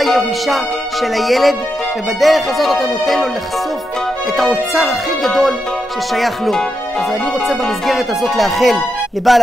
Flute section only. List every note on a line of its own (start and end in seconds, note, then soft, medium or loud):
0.00 1.33 A#4 medium
0.05 1.33 D#4 medium
0.05 1.34 F#5 medium
1.34 6.49 F#4 medium
1.34 6.28 D#5 medium
1.34 3.91 A#5 medium
3.94 8.84 B4 medium
6.51 8.82 C#4 medium
6.51 7.80 F#5 medium
7.83 9.07 F5 medium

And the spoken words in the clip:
היא ירושה של הילד ובדרך הזאת אתה נותן לו לחשוף את האוצר הכי גדול ששייך לו. אז אני רוצה במסגרת הזאת לאחל לבעל